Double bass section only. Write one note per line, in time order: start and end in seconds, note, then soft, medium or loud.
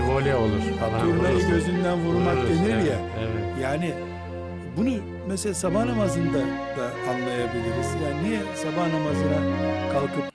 0.00 0.11 D#2 medium
0.20 0.96 E2 medium
1.07 1.87 E2 medium
1.97 2.79 F2 medium
2.90 3.70 F2 medium
3.81 4.61 F2 medium
4.71 5.53 F2 medium
5.64 6.37 A#1 medium
7.38 8.09 F1 medium
9.08 9.80 F#2 medium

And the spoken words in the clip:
voley olur falan. Turnayı vurursa. gözünden vurmak Vururuz, denir evet, ya. Evet. Yani bunu mesela sabah namazında da anlayabiliriz. Yani niye sabah namazına kalkıp